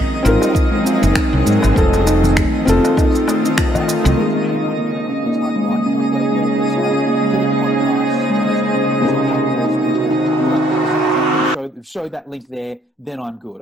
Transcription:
Already playing: F#3 C4 D#4 F4 G#4 A#4 D#5
0.23 G#1 C4 D#4 F4 A#4, cabasa
0.41 C4, darbuka tek, cabasa
0.55 kick, cabasa
0.71 G#3
0.85 C4, cabasa
1.02 F#1 D#4, cabasa
1.15 C4, finger snap, kick, cabasa
1.33 C2, darbuka ka
1.46 G#2 G#3, cabasa
1.62 G#1, darbuka ka, darbuka tek, cabasa
1.74 F1 D#3 A3 C4 F4 A4, kick, cabasa
1.93 F4, darbuka tek, cabasa
2.06 D#4, darbuka ka, cabasa
2.23 C4, darbuka dum, cabasa
2.36 A3, finger snap, kick, cabasa
2.65 F1 C4 F4 A4, cabasa
2.85 darbuka tek, cabasa
2.97 D#4, kick, darbuka ka, darbuka tek, cabasa
3.15 cabasa
3.27 A3, darbuka ka, darbuka tek, cabasa
3.44 C4, cabasa
3.57 F4, finger snap, kick, cabasa
3.75 darbuka ka, darbuka dum, cabasa
3.87 F4, darbuka tek, cabasa
4.04 C2 C4, darbuka ka, cabasa
4.17 C#3 G#3 A#3 D#4 G#4 D#5, cabasa
4.50 cabasa
4.67 cabasa
4.78 A#3, cabasa
5.09 C#4, cabasa
5.26 A#3, cabasa
5.41 cabasa
5.55 G#3
5.69 A#3, cabasa
5.86 C#4, cabasa
6.00 A#3, cabasa
6.31 G#3, cabasa
6.48 cabasa
6.61 C5, cabasa
6.77 F4
6.91 C#4, cabasa
7.07 A#3, cabasa
7.22 G#3, cabasa
7.52 A#3, cabasa
7.69 cabasa
7.82 C#4, cabasa
8.13 A#3, cabasa
8.29 G#3, cabasa
8.43 A#3, cabasa
8.73 C#4, cabasa
8.90 A#3, cabasa
9.01 C3 D#3 A#3 C4 D#4 F#4, riser, cabasa
9.05 G#4
9.34 cabasa
9.51 cabasa
9.64 D#4, cabasa
9.94 F#4, cabasa
10.11 D#4, cabasa
10.26 cabasa
10.41 C4
10.55 D#4, cabasa
10.71 F#4, cabasa
10.85 D#4, cabasa
11.15 C4, cabasa
11.34 cabasa
11.47 cabasa

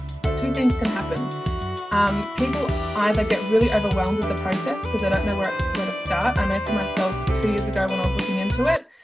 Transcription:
Already playing: C#2 D4 F#4 C5 E5
0.09 closed hi-hat
0.24 D2 D3 D4 F#4 A4 C5 E5, kick, closed hi-hat
0.39 closed hi-hat
0.55 A4, closed hi-hat
0.70 E2, kick, closed hi-hat
0.85 D4 E4 F#4 C5 E5, snare, closed hi-hat
1.00 D2, closed hi-hat
1.16 D3 F#4, closed hi-hat
1.31 closed hi-hat
1.46 E2, kick, closed hi-hat
1.61 F#2, closed hi-hat
1.77 closed hi-hat
1.91 E2, closed hi-hat
2.06 D2 E4, snare, closed hi-hat
2.23 closed hi-hat
2.37 D#2 G4, snare, closed hi-hat
2.53 snare, closed hi-hat
2.68 E2 E3 D4 G4 B4 E5, kick, closed hi-hat, crash
2.84 closed hi-hat
2.99 A4, closed hi-hat
3.15 E2, kick, closed hi-hat
3.30 B4, snare, closed hi-hat
3.46 closed hi-hat
3.61 D2 B4, kick, closed hi-hat
3.76 closed hi-hat
3.91 E2 A4, kick, closed hi-hat
4.06 closed hi-hat
4.21 E2 D4 G4 B4 E5, closed hi-hat
4.37 closed hi-hat
4.52 E3 G4, snare, closed hi-hat
4.68 closed hi-hat
4.83 E2 B4, closed hi-hat
4.99 D#2, closed hi-hat
5.13 E2 E3 D4 G4 E5 B5, kick, closed hi-hat
5.29 closed hi-hat
5.44 C5, closed hi-hat
5.60 E2, kick, closed hi-hat
5.75 D5, snare, closed hi-hat
5.90 closed hi-hat
6.05 D2 D5, closed hi-hat
6.21 closed hi-hat
6.36 E2 C5, kick, closed hi-hat
6.51 closed hi-hat
6.66 D2 D4 G4 B4 E5, closed hi-hat
6.82 closed hi-hat
6.97 G4, snare, closed hi-hat
7.12 B1, closed hi-hat
7.27 C2 C3 C4 E4 G4 A4 E5, kick, closed hi-hat
7.42 B1, closed hi-hat
7.58 C2, closed hi-hat
7.73 closed hi-hat
7.88 B4, closed hi-hat
8.04 C2, kick, closed hi-hat
8.19 B4, snare, closed hi-hat
8.35 closed hi-hat
8.50 B1 C5, kick, closed hi-hat
8.65 closed hi-hat

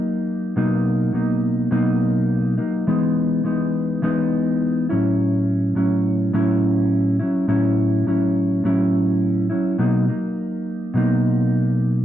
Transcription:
Already playing: F#3 A#3 D#4
0.56 B2 F#3 A#3 D#4
1.13 B2 F#3 A#3 D#4
1.71 B2 F#3 A#3 D#4
2.58 F#3 A#3 D#4
2.87 E3 G#3 B3 D#4
3.44 E3 G#3 B3 D#4
4.02 E3 G#3 B3 D#4
4.89 A2 F#3 C#4 E4
5.75 A2 F#3 C#4 E4
6.33 A2 F#3 C#4 E4
7.19 F#3 C#4 E4
7.48 A2 F#3 C#4 E4
8.06 A2 F#3 C#4 E4
8.64 A2 F#3 C#4 E4
9.50 F#3 C#4 E4
9.78 B2 F#3 A#3 D#4
10.08 F#3 A#3 D#4
10.94 B2 F#3 A#3 D#4

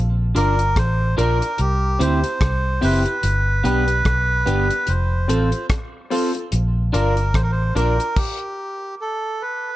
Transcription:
Already playing: A#1
0.35 G1 D4 F4 A#4 D5, closed hi-hat
0.59 closed hi-hat
0.76 A1 C5, kick, cross-stick, closed hi-hat
1.17 A#1 D4 F4 A#4 D5, closed hi-hat
1.42 muted clean electric guitar stroke, closed hi-hat
1.58 C2 G4, closed hi-hat
1.99 D2 C4 E4 G4 C5, closed hi-hat
2.24 E4 G4, closed hi-hat
2.41 C2, kick, cross-stick, closed hi-hat
2.81 F#1 C4 E4 G4 B4 C5, open hi-hat
3.06 E4 G4, muted clean electric guitar stroke, closed hi-hat
3.23 G1, closed hi-hat
3.63 B1 B3 D4 G4 B4, closed hi-hat
3.88 closed hi-hat
4.05 B1, kick, cross-stick, closed hi-hat
4.46 G1 B3 D4 G4 B4, closed hi-hat
4.70 muted clean electric guitar stroke, closed hi-hat
4.87 F1 C5, closed hi-hat
5.28 A1 C4 F4 A4 C5, closed hi-hat
5.52 F4 A4, closed hi-hat
5.70 kick, cross-stick, closed hi-hat
6.10 C4 F4 A4 C5, open hi-hat
6.35 F4 A4, muted clean electric guitar stroke, closed hi-hat
6.52 A#1, closed hi-hat
6.92 G1 D4 F4 A#4 D5, closed hi-hat
7.17 closed hi-hat
7.34 A1 C5, kick, cross-stick, closed hi-hat
7.44 A#4
7.52 C5
7.75 A#1 D4 F4 A#4 D5, closed hi-hat
7.99 muted clean electric guitar stroke, closed hi-hat
8.16 G4, kick, crash
9.01 A4
9.42 B4

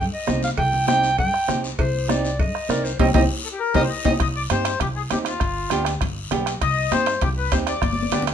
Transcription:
0.14 D#5
0.27 C2 C4 D#4 G4, bombo rim, high conga, low timbale, short guiro
0.43 F5, high conga, short guiro
0.57 C2 G5, bombo low, cowbell, long guiro
0.73 high conga, low conga
0.87 C4 D#4 G4 G5, bombo rim, high conga, short guiro
1.03 short guiro
1.18 G2 G5, bombo low, cowbell, high conga, long guiro
1.34 bombo rim
1.48 C2 C4 D#4 G4, bombo rim, high conga, low conga, low timbale, short guiro
1.64 short guiro
1.79 C2 C5, bombo low, cowbell, long guiro
1.95 high conga
2.08 C4 D#4 G4 D5, bombo rim, high conga, short guiro
2.25 short guiro
2.39 G2 D#5, bombo low, cowbell, high conga, long guiro
2.55 bombo rim
2.69 C2 C4 D#4 A#4 D5, bombo rim, high conga, low timbale, short guiro
2.85 C5, short guiro
2.99 C2 C4 D#4 G4 D#5, bombo low, high conga, high timbale, long guiro
3.14 C2 C4 D#4 G4 D#5, bombo low, high conga, high timbale, long guiro
3.45 A4
3.52 G4
3.60 A#4
3.74 C2 C4 D#4 G4 D#5, bombo low, high conga, high timbale, long guiro
3.82 C5
3.89 D#5
4.05 C2 C4 D#4 G4 D#5, bombo low, high conga, high timbale, long guiro
4.20 C2 D#5, bombo low, bombo rim, high timbale, long guiro
4.36 D5
4.50 G2 C4 D#4 G4 C5, bombo rim, high conga, high timbale, short guiro
4.65 bombo rim, high timbale, short guiro
4.80 C2 G4, bombo low, bombo rim, low conga, high timbale, long guiro
4.96 G#4
5.10 D#2 C4 D#4 G4, bombo rim, high conga, high timbale, low timbale, short guiro
5.25 F4, bombo rim, high timbale, short guiro
5.40 G1, bombo low, bombo rim, high timbale, long guiro
5.70 D2 B3 D4 G4, bombo rim, high conga, high timbale, short guiro
5.85 bombo rim, high timbale, short guiro
6.01 G1, bombo low, bombo rim, low conga, high timbale, long guiro
6.31 B1 B3 D4 G4, bombo rim, high conga, low conga, high timbale, low timbale, short guiro
6.46 bombo rim, high timbale, short guiro
6.61 C2 D#5, bombo low, bombo rim, high timbale, long guiro
6.92 G2 C4 D#4 G4 C5, bombo rim, high conga, high timbale, short guiro
7.06 bombo rim, high timbale, short guiro
7.21 C2 G4, bombo low, bombo rim, low conga, high timbale, long guiro
7.38 B4
7.52 D#2 C4 D#4 G4 C5, bombo low, bombo rim, high conga, high timbale, low timbale, short guiro
7.67 D5, bombo rim, high timbale, short guiro
7.82 G1, bombo low, bombo rim, high conga, high timbale, long guiro
7.93 high conga
8.03 high conga
8.12 D2 B3 D4 G4, bombo rim, high conga, high timbale, short guiro
8.22 low conga
8.27 bombo rim, high timbale, short guiro

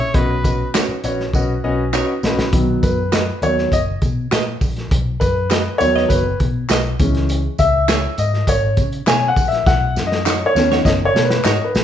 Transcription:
Already playing: C#5
0.00 A#1
0.14 B1 B2 C#4 F#4 B4 D#5, kick, closed hi-hat
0.44 C#4 F#4 B4 D#5, kick, closed hi-hat, tambourine
0.74 C#4 D#4 F#4 B4 C#5 D#5, snare, clap, closed hi-hat, tambourine
0.89 muted fingered electric bass stroke
1.04 A#1 C#4 F#4 B4 C#5 D#5, closed hi-hat, tambourine
1.20 snare
1.33 B1 C#4 F#4 B4 D#5 F#5, kick, tambourine
1.64 B1 C#4 F#4 B4 D#5 G#5
1.93 C#4 D#4 F#4 B4 C#5 D#5 A#5, clap, tambourine
2.23 A#1 C#4 F#4 B4 D#5 B5, snare, tambourine
2.37 A#1, snare
2.53 B1 D#3 F#3 B3, kick, closed hi-hat, tambourine
2.83 F#2 B4, kick, closed hi-hat, tambourine
3.12 F#4 B4 D#5, snare, clap, closed hi-hat, tambourine
3.42 D#2 D#3 F#3 B3 C#5, closed hi-hat, tambourine
3.58 snare
3.72 F#1 D#5, kick, closed hi-hat, tambourine
4.02 B2, kick, closed hi-hat, tambourine
4.32 A#2 F#4 B4 D#5, snare, clap, closed hi-hat, tambourine
4.61 A#1, kick, open hi-hat, tambourine
4.76 snare, closed hi-hat
4.91 B1, kick, closed hi-hat
5.20 F#2 B4, kick, closed hi-hat, tambourine
5.51 F#4 B4 D#5, snare, clap, closed hi-hat, tambourine
5.78 D#2 D#3 F#3 B3 C#5, closed hi-hat, tambourine
5.96 F#4 B4 D#5, snare
6.09 F#1 B4, kick, closed hi-hat, tambourine
6.40 B2, kick, closed hi-hat
6.70 B1 F#4 B4 D#5, snare, clap, closed hi-hat, tambourine
6.99 C#2 E3 G#3 C#4, kick, closed hi-hat, tambourine
7.14 snare, closed hi-hat
7.29 closed hi-hat, tambourine
7.58 C#2 E5, kick, closed hi-hat, tambourine
7.88 E4 G#4 C#5, snare, clap, closed hi-hat, tambourine
8.18 G#2 D#5, closed hi-hat, tambourine
8.34 snare
8.47 G#1 C#5, kick, closed hi-hat, tambourine
8.77 C#3, kick, closed hi-hat, tambourine
8.92 closed hi-hat
9.07 B2 E4 G#4 C#5 G#5, snare, clap, closed hi-hat, tambourine
9.28 F#5
9.36 A#1, kick, open hi-hat, tambourine
9.48 E5, closed hi-hat
9.53 snare
9.66 B1 F#5, kick, snare, tambourine
9.96 F#2, snare, tambourine
10.07 D#5
10.12 snare
10.26 D#4 F#4 C#5, snare, clap, tambourine
10.46 C#5
10.55 D#2 D#3 B3 C#4, snare, tambourine
10.72 D#4 F#4 C#5, snare
10.85 F#1 D#5, kick, snare, tambourine
11.05 C#5
11.15 B2, snare, tambourine
11.25 B4
11.30 snare
11.44 G#2 D#4 F#4 C#5 D#5, snare, clap, tambourine
11.64 B4
11.75 A#1, snare, tambourine

